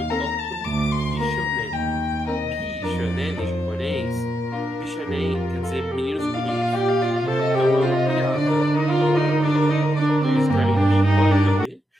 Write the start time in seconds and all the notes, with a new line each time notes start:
Already playing: F5
0.10 C4 A4 A#5
0.39 A5
0.64 D2 D6
0.92 C6
1.19 A#3 A#4 A#5
1.72 D#2 G5
2.26 C4 A#4 D#5
2.81 F2 D4 A#4 D5
3.37 F2 D#4 A4 C5
3.94 A#2 A#4
4.52 D4 F4
5.07 F2 G4
5.35 F4
5.63 F4 A4
5.91 G4
6.18 A#2 D4 D5
6.34 F5
6.46 F4 D5 F5
6.62 F5
6.73 G4 D5 G5
6.88 F5
7.01 F4 D5 F5
7.16 F5
7.26 C3 A4 C5 A5
7.40 D#5
7.53 G4 C5 G5
7.67 D#5
7.80 F4 C5 F5
7.92 D#5
8.06 D#4 C5 D#5
8.21 D#5
8.33 D3 D4 D5
8.48 A#4
8.61 D5
8.74 D#4 A#4 D#5
8.88 F4 D5 F5
9.01 A#4
9.15 D#4 D5 D#5
9.29 A#4
9.42 D4 D5
9.55 A#4
9.69 D#4 D5 D#5
9.83 A#4
9.95 D4 D5
10.09 A#4
10.22 C4 C5 D5
10.36 A#4
10.49 G2 A#3 G4 A#4
10.63 A#4
10.76 D4 G4 D5
10.90 A#4
11.04 D#4 G4 D#5
11.17 A#4
11.31 D4 G4 D5
11.46 A#4
11.58 A2 F#4 A4 F#5